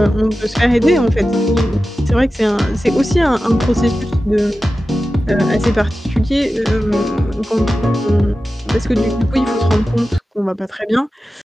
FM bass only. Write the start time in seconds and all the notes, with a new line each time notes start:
0.06 G1
0.71 G1
1.47 D2
1.73 G2
1.98 D2
2.09 D#1
2.75 D#1
3.76 C#2
3.87 F#1
4.13 D#1
4.78 D#1
5.54 A#1
5.80 D#2
6.05 A#1
6.16 D#1
6.81 D#1
7.58 A#1
7.83 A#2
8.08 F2
8.19 A#1
8.85 A#1
9.61 F2
9.86 A#2
10.12 F2